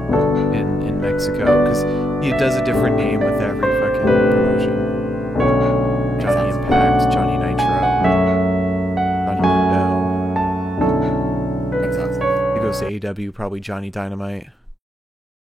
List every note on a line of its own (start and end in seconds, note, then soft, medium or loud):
0.00 0.18 B1 soft
0.00 0.18 E3 soft
0.00 0.18 A3 soft
0.00 0.10 D4 soft
0.00 0.11 F#4 soft
0.00 0.15 C#5 medium
0.00 0.18 D5 medium
0.09 1.41 G1 soft
0.09 1.42 D3 soft
0.09 1.43 B3 soft
0.09 1.45 D4 soft
0.13 1.45 F#4 soft
0.13 1.05 A4 medium
1.02 1.48 B4 medium
1.43 2.72 G1 soft
1.43 2.72 D3 soft
1.43 2.73 B3 soft
1.43 2.74 D4 soft
1.47 2.74 F#4 soft
1.47 2.35 D5 medium
2.32 3.21 E5 medium
2.72 4.01 A1 soft
2.72 4.02 C3 soft
2.72 4.03 A3 soft
2.72 4.04 D4 soft
2.78 4.05 G4 soft
3.21 3.66 D5 medium
3.63 4.08 C5 medium
4.03 5.35 A1 soft
4.03 5.36 C3 soft
4.03 5.36 A3 soft
4.03 5.37 D4 soft
4.07 5.38 G4 soft
4.07 5.42 B4 medium
5.35 6.65 B1 soft
5.35 6.66 D3 soft
5.35 6.67 A3 soft
5.35 6.67 C#4 soft
5.40 6.68 F#4 soft
5.40 6.28 C#5 medium
6.27 6.72 D5 medium
6.67 8.00 B1 soft
6.67 8.00 D3 soft
6.67 8.01 A3 soft
6.67 8.01 C#4 soft
6.72 8.02 F#4 soft
6.72 7.60 F#5 medium
7.59 7.83 G#5 medium
7.83 8.06 F#5 medium
8.00 9.38 F#2 soft
8.00 9.39 F#3 soft
8.00 9.40 A3 soft
8.00 8.98 E5 medium
8.05 9.40 C#4 soft
8.05 9.41 F#4 soft
8.97 9.44 F#5 medium
9.39 10.77 F#2 soft
9.39 10.77 F#3 soft
9.39 10.78 A3 soft
9.39 10.79 C#4 soft
9.44 10.79 F#4 soft
9.44 10.37 G#5 medium
10.36 10.83 A5 medium
10.77 12.89 B1 soft
10.77 12.89 D3 soft
10.77 12.89 F#3 soft
10.77 12.89 C#4 soft
10.77 11.74 A4 medium
10.82 12.89 E4 soft
11.72 12.22 B4 medium
12.21 12.89 C#5 medium